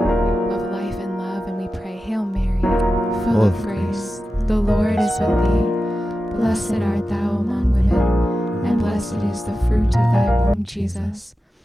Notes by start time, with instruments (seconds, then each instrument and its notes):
Already playing: grand piano G#4 D5
0.00 grand piano F#3 A#3
0.05 sub bass D#1, grand piano D#4 F4
0.09 grand piano A#4
2.36 sub bass E1
2.63 grand piano F#3 A#3
2.68 sub bass D#1, grand piano D#4 F4
2.72 grand piano A#4
4.34 sub bass D#1
4.68 grand piano A#4 D#5
4.97 grand piano F#5
5.21 grand piano A#4 D#5
5.28 grand piano F3 A#3
5.32 sub bass A#1, grand piano D4 F4
5.36 grand piano A#4
7.63 sub bass B1
7.91 grand piano F3 A#3
7.95 sub bass A#1, grand piano D4 F4
8.00 grand piano G#4
9.61 sub bass A#1
9.82 sub bass A#1
9.93 sub bass A#2, grand piano F5 A#5
10.14 grand piano D5 G#5
10.27 sub bass A#1, grand piano A#4 F5
10.47 grand piano G#4 D5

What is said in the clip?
of life and love. And we pray, Hail Mary, full of grace, the Lord is with thee. Blessed art thou among women, and blessed is the fruit of thy womb, Jesus.